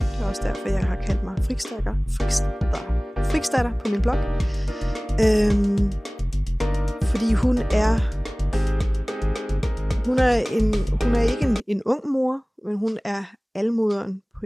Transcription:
0.00 G1 A#3 D4 F4 G4, kick, snare, crash
0.27 A#3 D4 F4 G4
0.41 F1
0.55 snare
0.69 G1
0.82 A#3 D4 F4 G4, kick
0.96 F1
1.10 kick, snare
1.37 G1, kick
1.65 snare
1.79 F1
1.92 G1
2.06 F1
2.20 G1 A#3 D4 F4 G4, snare
2.61 C2 A#3 D4 F4 G4, kick
2.75 snare
2.89 A#1
3.16 G1 A#3 D4 F4 G4
3.30 snare
3.58 A#1, kick
3.85 snare
3.99 A#1
4.12 G1 A#3 D4 D#4 G4
4.26 F1
4.40 G1, kick, snare, closed hi-hat
4.54 closed hi-hat
4.68 A#3 D4 D#4 F4, closed hi-hat
4.81 F1, closed hi-hat
4.95 snare, closed hi-hat
5.09 G1, closed hi-hat
5.23 A#3 D4 D#4 G4, kick, closed hi-hat
5.37 F1, closed hi-hat
5.50 kick, snare, closed hi-hat
5.64 closed hi-hat
5.78 G1, kick, closed hi-hat
5.92 closed hi-hat
6.05 snare, closed hi-hat
6.19 F1, closed hi-hat
6.33 G1, closed hi-hat
6.47 F1, closed hi-hat
6.60 G1 A#3 D4 D#4 A#4, snare, closed hi-hat
6.74 closed hi-hat
6.88 closed hi-hat
7.01 C2 A#3 D4 D#4 G4, kick, closed hi-hat
7.15 snare, closed hi-hat
7.29 A#1, closed hi-hat
7.43 kick, closed hi-hat
7.56 G1 A#3 D4 D#4 G4, closed hi-hat
7.70 A#1, snare, closed hi-hat
7.84 A#1, closed hi-hat
7.98 kick, closed hi-hat
8.12 G1, closed hi-hat
8.25 G1, snare, closed hi-hat
8.39 G1, closed hi-hat
8.53 G#1 G#3 C4 D#4 G4, open hi-hat
8.67 closed hi-hat
8.80 kick, snare, closed hi-hat
8.95 closed hi-hat
9.08 G#3 C4 D#4 G4, snare, closed hi-hat
9.22 G#1, closed hi-hat
9.36 snare, closed hi-hat
9.49 G1, closed hi-hat
9.63 G#3 C4 D#4 A#4, kick, snare, closed hi-hat
9.77 G#1, closed hi-hat
9.91 kick, snare, closed hi-hat
10.04 closed hi-hat
10.18 G1, kick, snare, closed hi-hat
10.32 closed hi-hat
10.46 snare, closed hi-hat
10.59 G#1, closed hi-hat
10.73 F1, snare, open hi-hat
10.87 G1, closed hi-hat
11.00 G#1 G#3 C4 D#4 G4, snare, closed hi-hat
11.15 closed hi-hat
11.28 snare, closed hi-hat
11.42 A#1 G#3 C4 D#4 G4, kick, closed hi-hat
11.56 snare, closed hi-hat

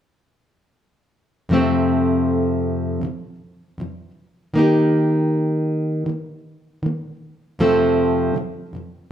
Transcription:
1.49 F2 C3 F3 A3
1.54 C4 A4
3.01 F2 C3 F3
3.78 F2 C3 F3
4.54 D#3 A#3 D#4
4.59 G4
6.06 D#3 A#3
6.83 D#3 A#3
7.59 F2 C3 F3 A3 C4 A4
8.34 F2 C3 F3
8.73 F2 C3 F3

